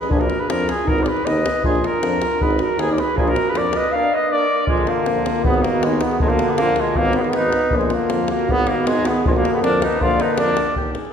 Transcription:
Already playing: G#4 B4
0.03 davul high
0.09 A#1 A#3 D4 F4 G#4, davul low
0.20 F#4 A#4, davul high
0.30 davul high
0.39 G#4 B4
0.48 F2 A#3 D4 F4 A#4, davul high
0.68 F4 G#4, davul high
0.79 davul high
0.85 G#1 B3 D#4 A#4, davul low
0.98 A#4, davul high
1.03 G#4 D5, davul high
1.08 B4
1.17 davul high
1.24 D#2 B3 D#4 B4 D#5, davul high
1.37 davul high
1.46 davul high
1.55 davul high
1.63 A#1 A#3 D4 F4 G#4, davul low
1.75 davul high
1.84 F4 A#4, davul high
2.02 F2 A#3 D4, davul high
2.22 davul high
2.32 davul high
2.40 G#1 B3 D#4 G#4 B4, davul low
2.51 davul high
2.59 F#4, davul high
2.63 A#4
2.77 D#2 B3 D#4 G#4, davul high
2.92 A#4 D5
2.98 G#4 B4, davul high
3.10 davul high
3.15 A#1 A#3 D4 G#4, davul low
3.20 F4
3.28 F#4 A#4, davul high
3.36 davul high
3.49 G#4 B4
3.54 F2 A#3 D4 D5, davul high
3.58 A#4
3.73 D#5, davul high
3.77 B4
3.84 davul high
3.92 A#3 D4 D5 F5
4.14 B4 D#5
4.30 A#3 D4 D5
4.34 A#4
4.67 A#1 D3 G#3 A#3 F4, davul low
4.77 davul high
4.87 A#3 F4, davul high
5.06 A#1, davul high
5.26 davul high
5.36 davul high
5.43 G#1 D#3 B3 G#4, davul low
5.54 davul high
5.62 A#3 F#4, davul high
5.80 D#2 G#3, davul high
5.87 D#4
6.01 B3, davul high
6.06 G#4
6.11 davul high
6.19 A#1 D3 G#3 A#3 F4, davul low
6.29 A#3, davul high
6.34 F#4
6.39 davul high
6.49 B3 G#4
6.57 A#1 A#3, davul high
6.61 F4
6.76 G#3, davul high
6.81 F4
6.87 davul high
6.95 G#1 D#3 A#3 B3, davul low
7.01 D#4
7.05 davul high
7.13 B3, davul high
7.19 A#3 F#4 G#4
7.24 B3 G#4, davul high
7.33 G#1 D#4 B4, davul high
7.44 davul high
7.53 davul high
7.62 davul high
7.71 A#1 D3 A#3, davul low
7.75 G#3 F4
7.81 davul high
7.90 A#3, davul high
7.95 F4
8.10 F2, davul high
8.28 A#3 F#4, davul high
8.39 davul high
8.48 G#1 D#3 B3 G#4, davul low
8.59 davul high
8.67 A#3 F#4, davul high
8.87 G#1 G#3 D#4, davul high
9.05 B3 G#4, davul high
9.16 davul high
9.24 A#1 D3 G#3 A#3 F4, davul low
9.35 A#3 F#4, davul high
9.45 davul high
9.54 B3 G#4
9.61 F2 D4, davul high
9.66 A#4
9.82 D#4 B4, davul high
9.92 davul high
10.00 A#1 D3 A#3 F4 D5, davul low
10.11 davul high
10.20 D#4 B4, davul high
10.38 F2 D4 A#4, davul high
10.49 davul high
10.57 davul high
10.67 davul high
10.76 D#2 G4, davul low
10.94 G#4, davul high
11.05 davul high

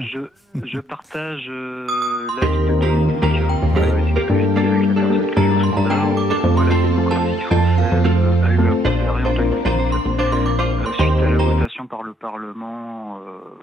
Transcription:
1.88 D#6
2.02 D#6
2.29 C6
2.42 D#2 D#3 A#3 C4 F4 G4 A#4 C6
2.69 C4 D#4 G4 A#4, muted clean electric guitar stroke
2.82 C4 G4 A#4 A#5
2.95 muted clean electric guitar stroke
3.09 muted clean electric guitar stroke
3.22 D#2 C4 G4 A#4 A#5
3.36 C4 G4 A#4
3.49 G4 A#4 G5, muted clean electric guitar stroke
3.62 D#2 G4 A#4, muted clean electric guitar stroke
3.76 C4 D#4 G4 A4 A#4
3.89 muted clean electric guitar stroke
4.03 muted clean electric guitar stroke
4.16 C4 G4 A#4
4.29 G2 A#3 D4 G4 A4, muted clean electric guitar stroke
4.43 muted clean electric guitar stroke
4.56 A#3 D4 A4
4.83 muted clean electric guitar stroke
4.96 A#3 D4 G4 A4
5.10 A#3 D4 G4 A4, muted clean electric guitar stroke
5.23 muted clean electric guitar stroke
5.37 G2 A#3 D4 A4 A#5
5.50 A#3 D4 A4
5.63 C6
5.77 G2 A#5, muted clean electric guitar stroke
5.90 A#3 D4 A4 G5
6.03 A#3 D4 G4 A4, muted clean electric guitar stroke
6.17 D6, muted clean electric guitar stroke
6.30 A#3 D4 A4 D6
6.44 F2 A3 C4 F4 A4, muted clean electric guitar stroke
6.57 C6, muted clean electric guitar stroke
6.70 C4 F4 A4 C6
6.97 A3 C4 F4 A4, muted clean electric guitar stroke
7.11 C4 F4 A4 A5
7.24 muted clean electric guitar stroke
7.38 muted clean electric guitar stroke
7.51 F2 C4 F4 A4 A5
7.64 C4 F4 A4
7.78 F4 A4 F5, muted clean electric guitar stroke
7.91 F2 F4 A4, muted clean electric guitar stroke
8.04 A3 C4 F4 A4 C5
8.18 muted clean electric guitar stroke
8.31 muted clean electric guitar stroke
8.45 muted clean electric guitar stroke
8.58 A3 C4 F4 A4
8.71 muted clean electric guitar stroke
8.85 A#1 A#3 D4 F4 C5
9.12 muted clean electric guitar stroke
9.25 D4 F4 A#4 C5
9.38 C4 D4 F4 A#4, muted clean electric guitar stroke
9.52 muted clean electric guitar stroke
9.65 A#1 D4 F4 C5 A#5
9.78 D4 F4 C5
9.92 C6, muted clean electric guitar stroke
10.05 A#1, muted clean electric guitar stroke
10.19 D4 F4 C5 D6
10.32 C4 D4 F4 A#4 C6, muted clean electric guitar stroke
10.46 D6, muted clean electric guitar stroke
10.59 D4 F4 C5 D6
10.72 muted clean electric guitar stroke
10.86 C6, muted clean electric guitar stroke
10.99 D#2 D#3 D#4 F4 G4 C5 C6
11.26 C4 D#4 G4 A#4, muted clean electric guitar stroke
11.39 D#4 G4 C5 A#5
11.53 muted clean electric guitar stroke

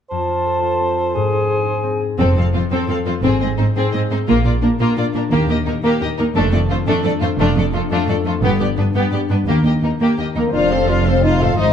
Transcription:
0.10 F2 F4 C5 A5
0.29 F4
0.46 A4
0.63 F4
0.81 C4
0.98 A4
1.14 G#2 G#4 G#5
1.33 D#4
1.50 G#4
1.66 D#4
1.83 C4
2.01 G#4
2.18 F1 F2 C4 A4
2.36 F2 C4 A4 F5
2.54 F2 C4 F4 C5
2.71 F2 C4 A4
2.89 F2 C4 F4 A4 F5
3.06 F2 C4 F4 C5
3.22 G#1 G#2 C4 G#4
3.41 G#2 C4 G#4 D#5
3.58 G#2 C4 D#4 C5
3.75 G#2 C4 G#4
3.92 G#2 C4 D#4 G#4 D#5
4.11 G#2 C4 D#4 C5
4.27 A#1 A#2 A#3 F4
4.44 A#2 A#3 F4 D5
4.62 A#2 A#3 D4 A#4
4.79 A#2 A#3 F4
4.96 A#2 A#3 D4 F4 D5
5.15 A#2 A#3 D4 A#4
5.31 D#2 D#3 A#3 G4
5.49 D#2 A#3 D#4 G4 D#5
5.66 D#2 A#3 D#4 G4 A#4
5.83 D#2 A#3 G4 A#4
6.01 D#2 A#3 G4 D#5
6.18 D#2 A#3 D#4 A#4
6.35 F1 F2 A3 D4 A4
6.52 F2 A3 A4 D5
6.70 F2 A3 D4 F4 C5
6.87 F2 A3 D4 A4
7.04 F2 A3 D4 A4 D5
7.21 F2 A3 F4 C5
7.39 F1 F2 A3 D4 F4
7.56 F2 A3 A4 D5
7.73 F2 A3 D4 F4 A4
7.91 F2 A3 D4 F4 A4
8.08 F2 A3 D4 A4 D5
8.25 F2 A3 F4 A4
8.42 G1 G2 B3 G4
8.59 G2 B3 G4 D5
8.77 G2 B3 D4 B4
8.95 G2 B3 G4
9.11 G2 B3 D4 G4 D5
9.30 G2 B3 D4 B4
9.47 D#2 D#3 A#3 G4
9.64 D#2 A#3 D#4 G4 D#5
9.83 D#2 A#3 D#4 G4 A#4
10.00 D#2 A#3 G4 A#4
10.18 D#2 A#3 G4 D#5
10.35 D#2 F3 A#3 D#4 A#4
10.40 A3
10.44 C4
10.49 D4 C5
10.53 F1 F2 F4 C5 F5
10.71 C4 A4 C5 F5
10.88 D4 F4 C5 F5
11.05 C4 A4 C5 F5
11.23 D#4 F4 C5 F5
11.40 G#2 F4 A4 C5 F5
11.44 G#3
11.49 C4
11.53 C5
11.58 G#1 G#2 D#4 C5 D#5

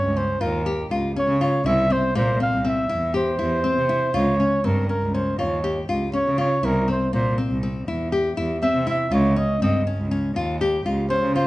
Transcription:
Already playing: C#4 C#5
0.04 C#2
0.17 C#4 C5
0.41 D#2 F4 A#4
0.66 G4
0.91 C#2 F4
1.16 C#4 C#5
1.28 C#3
1.41 F4 C#5
1.65 C2 E4 E5
1.90 C4 C5
2.15 A#2 A#3 C5
2.40 C4 F5
2.53 C2
2.65 C4 E5
2.89 E2 E4
3.14 G4 C5
3.39 E2 E4
3.64 C4
3.78 C3
3.89 E4
4.14 C#2 F4 C#5
4.40 C#4
4.64 G2 C4 A#4
4.89 C#4 A#4
5.02 C#2
5.14 C#4 C5
5.39 D#2 F4 C#5
5.64 G4
5.89 C#2 F4
6.13 C#4 C#5
6.26 C#3
6.38 F4 C#5
6.63 C2 E4 A#4
6.88 C4 C5
7.13 A#2 A#3 C5
7.38 C4
7.51 C2
7.63 C4
7.87 E2 E4
8.12 G4
8.37 E2 E4
8.62 C4 E5
8.75 C3
8.87 E4 E5
9.11 C#2 F4 C#5
9.36 C#4 D#5
9.61 G2 C4 D#5
9.87 C#4
9.98 C#2
10.11 C#4
10.35 D#2 F4
10.61 G4
10.85 C#2 F4
11.10 C#4 C5
11.22 C#3
11.35 F4 C5

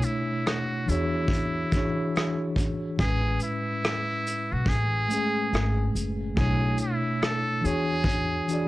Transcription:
Already playing: B2 A3 D4 E4 C#5
0.02 E4, shaker
0.46 F#4, cross-stick, closed hi-hat
0.86 E2 E3 D4 E4 F#4, closed hi-hat, shaker
0.90 G#4 C#5
1.28 kick
1.33 closed hi-hat
1.72 E3 D4 F#4, kick, shaker
1.76 G#4 C#5
2.15 cross-stick, closed hi-hat
2.56 kick, shaker
2.97 A1 A2 G#3 C#4 G#4, kick, closed hi-hat
3.03 B4
3.40 E4, shaker
3.84 cross-stick, closed hi-hat
4.27 closed hi-hat, shaker
4.52 B1 F#4
4.66 A1 G#4, kick
4.71 closed hi-hat
5.08 G#3 A3 C#4, shaker
5.14 G#4
5.53 G#1, cross-stick, closed hi-hat
5.95 F#1, shaker
6.35 B1 B2 A3 D4 G#4, kick, closed hi-hat
6.39 E4 C#5
6.78 E4, shaker
7.22 A4, cross-stick, closed hi-hat
7.61 E2 E3 D4 F#4, shaker
7.65 G#4 C#5
8.04 kick
8.09 closed hi-hat
8.48 E3 D4 F#4, shaker
8.52 G#4 D5

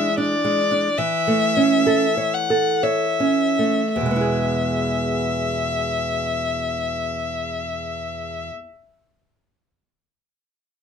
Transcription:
Already playing: E3 G#3 E5
0.18 D4 D5
0.44 G#3
0.71 D4
0.98 E3 E5
1.27 A3
1.57 C#4
1.87 A4
2.17 C#5
2.34 F#5
2.50 A4
2.83 C#5 E5
3.20 C#4
3.59 A3
3.94 E2 E5
4.01 B2
4.06 G#3
4.11 B3
4.16 E4
4.21 G#4

